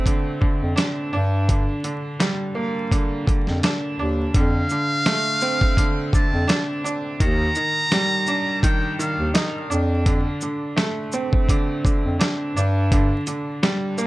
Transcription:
Already playing: D3 A3 C4 D4
0.06 D3, kick, closed hi-hat
0.41 D3, kick
0.62 F2
0.76 D4, snare, closed hi-hat
1.13 G2 D4
1.49 D3, kick, closed hi-hat
1.84 D3, closed hi-hat
2.19 G3, snare, closed hi-hat
2.55 A#3
2.91 D3, kick, closed hi-hat
3.26 D3, kick, closed hi-hat
3.47 F2, snare
3.63 D4, snare, closed hi-hat
3.99 D#2 D4
4.34 F2 D3 F5, kick, closed hi-hat
4.70 D3, shaker
5.06 A3, snare, closed hi-hat
5.41 C4, shaker
5.61 kick
5.77 D3, kick, closed hi-hat
6.13 D3 A5, kick, shaker
6.33 F2
6.47 D4, snare, closed hi-hat
6.84 D4, shaker
7.20 D#2 D#3 A#5, kick, closed hi-hat
7.55 D#3, shaker
7.92 G3, snare, closed hi-hat
8.27 D4, shaker
8.63 D#3 G5, kick, closed hi-hat
8.99 D#3 F5, shaker
9.19 D#2
9.34 D#4, snare, closed hi-hat
9.70 F2 D4, shaker
10.06 D3, kick, closed hi-hat
10.41 D3, shaker
10.77 A3, snare, closed hi-hat
11.12 C4, shaker
11.33 kick
11.49 D3, kick, closed hi-hat
11.84 D3, kick, shaker
12.05 F2
12.19 D4, snare, closed hi-hat
12.56 G2 D4, shaker
12.92 D3, kick, closed hi-hat
13.27 D3, closed hi-hat, shaker
13.63 G3, snare, closed hi-hat
13.98 A#3, shaker

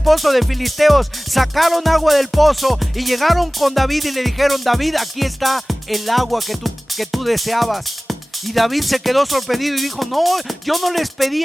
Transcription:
0.06 closed hi-hat, cabasa
0.17 open hi-hat, cabasa
0.30 closed hi-hat, cabasa
0.42 kick, closed hi-hat, cabasa
0.54 closed hi-hat
0.65 open hi-hat, cabasa
0.78 closed hi-hat, cabasa
0.90 kick, closed hi-hat, cabasa
1.02 closed hi-hat
1.14 open hi-hat, cabasa
1.26 closed hi-hat, cabasa
1.38 kick, closed hi-hat, cabasa
1.50 closed hi-hat
1.62 open hi-hat, cabasa
1.74 closed hi-hat, cabasa
1.86 kick, closed hi-hat, cabasa
1.98 closed hi-hat, cabasa
2.10 open hi-hat, cabasa
2.22 closed hi-hat, cabasa
2.34 kick, closed hi-hat, cabasa
2.46 closed hi-hat
2.58 open hi-hat, cabasa
2.70 kick, closed hi-hat, cabasa
2.82 kick, closed hi-hat, cabasa
2.94 closed hi-hat
3.06 open hi-hat, cabasa
3.18 closed hi-hat, cabasa
3.30 kick, closed hi-hat, cabasa
3.42 closed hi-hat
3.54 open hi-hat, cabasa
3.66 closed hi-hat, cabasa
3.77 kick, closed hi-hat, cabasa
3.90 closed hi-hat, cabasa
4.01 open hi-hat, cabasa
4.13 closed hi-hat, cabasa
4.25 kick, closed hi-hat, cabasa
4.38 closed hi-hat
4.50 open hi-hat, cabasa
4.62 closed hi-hat, cabasa
4.74 kick, closed hi-hat, cabasa
4.86 closed hi-hat
4.98 open hi-hat, cabasa
5.10 closed hi-hat, cabasa
5.21 kick, closed hi-hat, cabasa
5.34 closed hi-hat
5.45 open hi-hat, cabasa
5.58 closed hi-hat, cabasa
5.70 kick, closed hi-hat, cabasa
5.82 closed hi-hat, cabasa
5.94 open hi-hat, cabasa
6.06 closed hi-hat, cabasa
6.17 kick, closed hi-hat, cabasa
6.30 closed hi-hat
6.40 open hi-hat, cabasa
6.54 kick, closed hi-hat, cabasa
6.66 kick, closed hi-hat, cabasa
6.78 closed hi-hat
6.90 open hi-hat, cabasa
7.02 closed hi-hat, cabasa
7.13 kick, closed hi-hat, cabasa
7.26 closed hi-hat
7.37 open hi-hat, cabasa
7.50 closed hi-hat, cabasa
7.62 kick, closed hi-hat, cabasa
7.74 closed hi-hat, cabasa
7.86 open hi-hat, cabasa
7.98 closed hi-hat, cabasa
8.10 kick, closed hi-hat, cabasa
8.22 closed hi-hat
8.34 open hi-hat, cabasa
8.46 closed hi-hat, cabasa
8.58 kick, closed hi-hat, cabasa
8.70 closed hi-hat
8.82 open hi-hat, cabasa
8.94 closed hi-hat, cabasa
9.06 kick, closed hi-hat, cabasa
9.18 closed hi-hat
9.30 open hi-hat, cabasa
9.42 closed hi-hat, cabasa
9.54 kick, closed hi-hat, cabasa
9.66 closed hi-hat, cabasa
9.77 open hi-hat, cabasa
9.90 closed hi-hat, cabasa
10.02 kick, closed hi-hat, cabasa
10.14 closed hi-hat
10.26 open hi-hat, cabasa
10.38 closed hi-hat, cabasa
10.49 kick, closed hi-hat, cabasa
10.62 closed hi-hat
10.74 open hi-hat, cabasa
10.86 closed hi-hat, cabasa
10.97 kick, closed hi-hat, cabasa
11.10 closed hi-hat
11.22 open hi-hat, cabasa

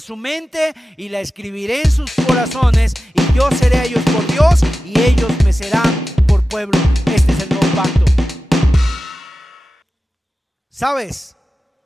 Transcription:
1.85 kick, closed hi-hat
2.07 open hi-hat
2.18 snare
2.29 snare, closed hi-hat
2.51 closed hi-hat
2.63 kick
2.74 kick, closed hi-hat
2.96 closed hi-hat
3.18 snare, closed hi-hat
3.29 kick
3.40 closed hi-hat
3.51 snare
3.62 kick, closed hi-hat
3.74 snare
3.85 closed hi-hat
3.96 snare
4.07 snare, closed hi-hat
4.18 snare
4.29 snare, closed hi-hat
4.40 kick
4.51 kick, closed hi-hat
4.62 snare
4.73 closed hi-hat
4.95 snare, closed hi-hat
5.07 kick
5.18 snare, closed hi-hat
5.29 snare
5.40 kick, closed hi-hat
5.62 open hi-hat
5.74 snare
5.84 snare, closed hi-hat
6.07 closed hi-hat
6.18 kick
6.29 kick, closed hi-hat
6.51 closed hi-hat
6.73 snare, closed hi-hat
6.85 kick
6.96 closed hi-hat
7.07 snare
7.18 kick, closed hi-hat
7.29 snare
7.40 closed hi-hat
7.51 snare
7.62 snare, closed hi-hat
7.73 snare
7.84 snare, closed hi-hat
7.96 kick
8.07 kick, closed hi-hat
8.18 snare
8.29 closed hi-hat
8.52 snare, closed hi-hat
8.63 kick
8.74 kick, crash

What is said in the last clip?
su mente y la escribiré en sus corazones y yo seré a ellos por Dios y ellos me serán por pueblo. Este es el nuevo pacto. ¿Sabes?